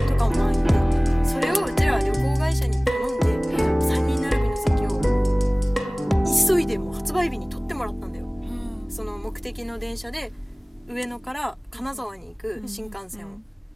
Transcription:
Already playing: F#1 G4
0.19 closed hi-hat
0.30 D#1 E3 B3
0.34 D4 G4, closed hi-hat
0.54 closed hi-hat
0.65 E3 B3
0.69 E1 D4 G4, kick, closed hi-hat
0.92 closed hi-hat
1.06 closed hi-hat
1.28 closed hi-hat
1.42 cross-stick, closed hi-hat
1.65 muted upright bass stroke, closed hi-hat
1.78 G1 G4, kick, closed hi-hat
2.01 closed hi-hat
2.14 C2, closed hi-hat
2.35 closed hi-hat
2.52 closed hi-hat
2.73 closed hi-hat
2.87 B4, cross-stick, closed hi-hat
3.09 closed hi-hat
3.19 E3 C4, kick
3.23 D4 A4, closed hi-hat
3.43 closed hi-hat
3.53 E3 C4
3.58 D2 D4 F#4 A4, closed hi-hat
3.67 G4
3.81 closed hi-hat
3.95 closed hi-hat
4.17 closed hi-hat
4.30 G#1 G#4, cross-stick, closed hi-hat
4.53 muted upright bass stroke, closed hi-hat
4.64 G1 D#3 G#3, kick, closed hi-hat
4.68 C4 G5
4.90 closed hi-hat
4.98 D3 G3
5.03 G1 B3 F#4 B4, closed hi-hat
5.25 closed hi-hat
5.41 closed hi-hat
5.62 closed hi-hat
5.76 cross-stick, closed hi-hat
5.97 D3, closed hi-hat
6.07 G3
6.11 E1 G4, kick
6.16 B3
6.25 E4

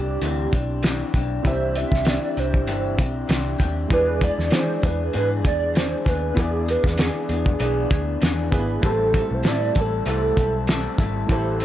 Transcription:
Already playing: C2 C4 D4 E4 G4 D5
0.22 D2 C3 E3 C4 D4 G4, closed hi-hat
0.51 B1 C4 D4 G4, kick, closed hi-hat
0.82 E3 C4 D4 G4, snare, closed hi-hat
1.14 B1 C4 D4 G4, kick, closed hi-hat
1.43 C2 C3 E3 C4 E4 G4, kick, closed hi-hat
1.47 D4 G4 C5 E5
1.76 C4 D4 G4 E5, closed hi-hat
1.92 C2, kick, snare
2.05 E3 C4 D4 D5, snare, closed hi-hat
2.09 G4
2.37 C2 C4 D4 G4 C5, closed hi-hat
2.54 kick
2.67 G1 C3 E3 C4 D4 G4, closed hi-hat
2.98 B1 C4 D4 G4, kick, closed hi-hat
3.28 C2 E3 C4 D4 G4, snare, closed hi-hat
3.59 D#2 C4 D4 G4, kick, closed hi-hat
3.88 E2 E3 G#3 B3 D4 E4 G4, kick, closed hi-hat
3.92 G#4 B4 D5
3.98 G#4
4.21 B3 D4 G#4 D5, kick, closed hi-hat
4.39 E2, snare
4.51 E3 D4 G#4 C5, snare, closed hi-hat
4.82 E2 B3 D4 G#4 B4, kick, closed hi-hat
5.13 G#2 E3 B3 D4 G#4 B4, closed hi-hat
5.42 E2 B3 D4 G#4, kick, closed hi-hat
5.46 D5
5.74 E3 D4 G#4 C5, snare, closed hi-hat
6.05 D#2 B3 D4 G#4 B4, kick, closed hi-hat
6.34 E2 E3 B3 D4 E4 G#4, kick, closed hi-hat
6.39 G#4 D5
6.66 B3 D4 G#4 B4, closed hi-hat
6.84 E2, kick, snare
6.98 E3 B3 D4 G#4, snare, closed hi-hat
7.29 E2 B3 D4 G#4, closed hi-hat
7.46 kick
7.59 B1 E3 B3 D4 G#4, closed hi-hat
7.90 D2 B3 D4 G#4, kick, closed hi-hat
8.21 E2 E3 B3 D4 G#4, snare, closed hi-hat
8.51 G#1 B3 D4 E4 G#4 B4, kick, closed hi-hat
8.81 A1 A2 E3 G3 A3 C4 E4 G4 A4, kick, closed hi-hat
8.85 A4 C5
9.13 G3 C4 E4 A4, kick, closed hi-hat
9.31 B1 C5
9.43 A2 G3 C4 E4 A4, snare, closed hi-hat
9.48 D5
9.75 A1 G3 C4 E4 A4, kick, closed hi-hat
9.80 A4
10.06 C2 A2 E3 G3 C4 E4 A4, closed hi-hat
10.37 B1 G3 C4 E4 A4, kick, closed hi-hat
10.67 G3 C4 E4 A4, snare, closed hi-hat
10.98 G#1 G3 C4 E4 A4, kick, closed hi-hat
11.27 A1 A2 E3 G3 A3 E4 G4, kick, closed hi-hat
11.31 C4 E4 A4 C5
11.59 E4 A4, closed hi-hat

